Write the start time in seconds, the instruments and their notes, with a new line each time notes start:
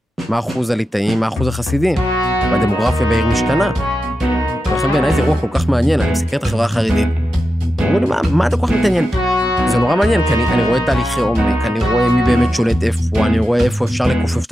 0.18 snare
0.48 snare
1.07 snare
1.36 floor tom
1.66 floor tom
1.96 fingered electric bass B1, horn section F#3 F#4, kick, crash
2.23 tonewheel organ B2, closed hi-hat
2.41 fingered electric bass B1, clean electric guitar F#3 B3 D#4 F#4, tonewheel organ F#3 B3 D#4, kick, closed hi-hat
2.68 horn section D#3 D#4, closed hi-hat
2.85 fingered electric bass D#2, horn section D#3 D#4, kick, cross-stick, closed hi-hat
3.13 tonewheel organ B2, closed hi-hat
3.31 fingered electric bass A#1, clean electric guitar F#3 B3 D#4 F#4, tonewheel organ F#3 B3 D#4, kick, closed hi-hat
3.58 tonewheel organ B2, muted clean electric guitar stroke
3.75 fingered electric bass B1, horn section C#3 C#4, kick, closed hi-hat
4.02 tonewheel organ B2, muted clean electric guitar stroke, closed hi-hat
4.20 fingered electric bass C#2, horn section D#3 D#4, clean electric guitar F#3 B3 D#4 F#4, tonewheel organ F#3 B3 D#4, kick, closed hi-hat
4.48 tonewheel organ B2, closed hi-hat
4.64 fingered electric bass B1, horn section F#3 F#4, kick, cross-stick, closed hi-hat
4.92 tonewheel organ B2, closed hi-hat
5.10 fingered electric bass D#2, tonewheel organ F#3 B3 D#4, clean electric guitar F#3 B3 D#4 F#4, kick, open hi-hat
5.37 closed hi-hat
5.55 fingered electric bass E2, kick, closed hi-hat
5.82 tonewheel organ E2 B2, closed hi-hat
6.00 fingered electric bass E2, tonewheel organ G#3 B3 E4, clean electric guitar G#3 B3 E4 G#4, kick, closed hi-hat
6.28 closed hi-hat
6.44 fingered electric bass G#2, kick, cross-stick, closed hi-hat
6.72 tonewheel organ E2 B2, closed hi-hat
6.89 fingered electric bass D#2, clean electric guitar G#3 B3 E4 G#4, tonewheel organ G#3 B3 E4, kick, closed hi-hat
7.16 tonewheel organ E2 B2, muted clean electric guitar stroke
7.33 fingered electric bass E2, kick, closed hi-hat
7.60 tonewheel organ E2 B2, muted clean electric guitar stroke, closed hi-hat
7.78 fingered electric bass F#2, tonewheel organ G#3 B3 E4, clean electric guitar G#3 B3 E4 G#4, kick, closed hi-hat
8.06 tonewheel organ E2 B2, closed hi-hat
8.23 fingered electric bass E2, kick, cross-stick, closed hi-hat
8.50 tonewheel organ E2 B2, closed hi-hat
8.68 fingered electric bass A#1, tonewheel organ G#3 B3 E4, clean electric guitar G#3 B3 E4 G#4, kick, open hi-hat
8.96 clean electric guitar G#3 B3 E4 G#4
9.12 fingered electric bass B1, horn section F#3 F#4, kick, closed hi-hat
9.39 tonewheel organ B2, closed hi-hat
9.57 fingered electric bass B1, tonewheel organ F#3 B3 D#4, clean electric guitar F#3 B3 D#4 F#4, kick, closed hi-hat
9.84 horn section D#3 D#4
10.01 fingered electric bass D#2, horn section D#3 D#4, kick, cross-stick, closed hi-hat
10.29 tonewheel organ B2, closed hi-hat
10.46 fingered electric bass A#1, clean electric guitar F#3 B3 D#4 F#4, tonewheel organ F#3 B3 D#4, kick, closed hi-hat
10.73 tonewheel organ B2, muted clean electric guitar stroke, closed hi-hat
10.91 fingered electric bass B1, horn section C#3 C#4, kick, closed hi-hat
11.18 tonewheel organ B2, muted clean electric guitar stroke, closed hi-hat
11.35 fingered electric bass C#2, horn section D#3 D#4, clean electric guitar F#3 B3 D#4 F#4, tonewheel organ F#3 B3, kick, closed hi-hat
11.39 tonewheel organ D#4
11.65 tonewheel organ B2
11.80 fingered electric bass B1, horn section F#3 F#4, kick, cross-stick, closed hi-hat
12.08 tonewheel organ B2, closed hi-hat
12.25 fingered electric bass D#2, clean electric guitar F#3 B3 D#4 F#4, tonewheel organ F#3 B3 D#4, kick, open hi-hat
12.70 fingered electric bass E2, kick, closed hi-hat
12.97 tonewheel organ E2 B2, closed hi-hat
13.15 fingered electric bass E2, clean electric guitar G#3 B3 E4 G#4, tonewheel organ G#3 B3 E4, kick, closed hi-hat
13.42 closed hi-hat
13.59 fingered electric bass G#2, kick, cross-stick, closed hi-hat
13.87 tonewheel organ E2 B2, closed hi-hat
14.04 fingered electric bass E2, tonewheel organ G#3 B3 E4, clean electric guitar G#3 B3 E4 G#4, kick, closed hi-hat
14.32 tonewheel organ E2 B2, muted clean electric guitar stroke, closed hi-hat